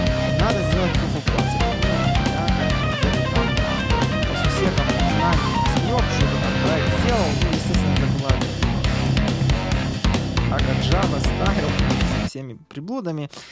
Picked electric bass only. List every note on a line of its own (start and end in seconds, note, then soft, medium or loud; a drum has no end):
0.06 0.27 C1 loud
0.28 0.39 C1 medium
0.39 0.50 C#1 medium
0.50 0.61 C1 medium
0.62 0.72 C1 medium
0.72 0.93 F#1 loud
0.94 1.05 C1 medium
1.05 1.15 C1 medium
1.15 muted picked electric bass stroke soft
1.27 1.37 F#1 loud
1.38 1.59 C1 medium
1.60 1.70 A#1 loud
1.71 1.81 C1 medium
1.82 2.03 C1 loud
2.04 2.14 C1 medium
2.15 2.25 C#1 medium
2.25 2.36 C1 medium
2.37 2.47 C1 medium
2.48 2.69 F#1 loud
2.70 2.80 C1 loud
2.81 2.91 C1 medium
2.92 muted picked electric bass stroke soft
3.03 3.13 F#1 loud
3.14 3.34 C1 medium
3.36 3.45 A#1 loud
3.46 3.56 C1 medium
3.57 3.78 C1 loud
3.80 3.89 C1 medium
3.90 4.00 C#1 medium
4.01 4.12 C1 medium
4.13 4.22 C1 medium
4.22 4.43 F#1 loud
4.44 4.65 C#1 loud
4.67 4.77 F#1 medium
4.78 4.99 C1 loud
5.00 5.09 F1 medium
5.10 5.21 G#1 loud
5.22 5.32 F1 medium
5.32 5.53 C1 loud
5.53 5.64 C1 medium
5.66 5.75 C#1 medium
5.75 5.86 C1 medium
5.87 5.97 C1 medium
5.99 6.19 F#1 loud
6.20 6.41 C#1 loud
6.41 6.52 F#1 medium
6.53 6.74 C1 loud
6.75 6.86 F1 medium
6.87 6.97 G#1 loud
6.97 7.08 F1 loud
7.09 7.29 C1 medium
7.31 7.41 C1 medium
7.41 7.52 C#1 medium
7.52 7.62 C1 medium
7.64 7.74 C1 medium
7.74 7.95 F#1 loud
7.96 8.06 C1 medium
8.07 8.17 C1 medium
8.18 muted picked electric bass stroke soft
8.29 8.39 F#1 loud
8.41 8.61 C1 medium
8.62 8.72 A#1 loud
8.73 8.83 C1 medium
8.84 9.04 C1 loud
9.07 9.16 C1 medium
9.17 9.27 C#1 medium
9.29 9.38 C1 medium
9.39 9.49 C1 medium
9.50 9.70 F#1 loud
9.71 9.82 C1 loud
9.84 9.93 C1 medium
9.94 muted picked electric bass stroke soft
10.05 10.14 F#1 loud
10.14 10.35 C1 medium
10.37 10.47 A#1 loud
10.48 10.58 C1 medium
10.59 10.79 C1 loud
10.80 10.91 C1 medium
10.91 11.02 C#1 medium
11.02 11.12 C1 medium
11.13 11.23 C1 medium
11.24 11.45 F#1 loud
11.46 11.67 C#1 loud
11.67 11.78 F#1 loud
11.79 12.00 C1 loud
12.01 12.10 F1 medium
12.10 12.21 G#1 loud
12.22 12.29 F1 medium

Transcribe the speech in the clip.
Надо сделать proof of concept. Ну, я как где-то там по сусекам знаний наскреб, что-то там проект сделал. Ну, естественно, это была Ака Java стайл там со всеми приблудами.